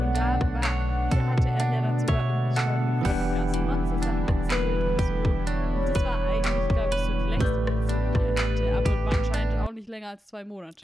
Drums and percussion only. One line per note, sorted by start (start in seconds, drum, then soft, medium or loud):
0.15 closed hi-hat medium
0.41 kick medium
0.41 cross-stick medium
0.63 clap loud
0.63 closed hi-hat medium
1.11 kick medium
1.11 closed hi-hat medium
1.38 kick loud
1.60 closed hi-hat medium
2.08 kick medium
2.08 closed hi-hat medium
2.56 clap loud
2.56 closed hi-hat medium
3.05 kick loud
3.05 open hi-hat medium
3.54 closed hi-hat medium
4.03 closed hi-hat medium
4.28 kick medium
4.28 cross-stick medium
4.50 clap loud
4.50 closed hi-hat medium
4.99 kick medium
4.99 closed hi-hat medium
5.25 kick loud
5.47 closed hi-hat medium
5.95 kick medium
5.95 closed hi-hat medium
6.44 clap loud
6.44 closed hi-hat medium
6.70 kick medium
6.92 closed hi-hat medium
7.40 kick loud
7.40 closed hi-hat medium
7.67 cross-stick loud
7.89 closed hi-hat medium
8.15 kick medium
8.15 cross-stick medium
8.37 clap loud
8.37 closed hi-hat medium
8.86 kick medium
8.86 closed hi-hat medium
9.12 kick loud
9.12 clap medium
9.34 closed hi-hat medium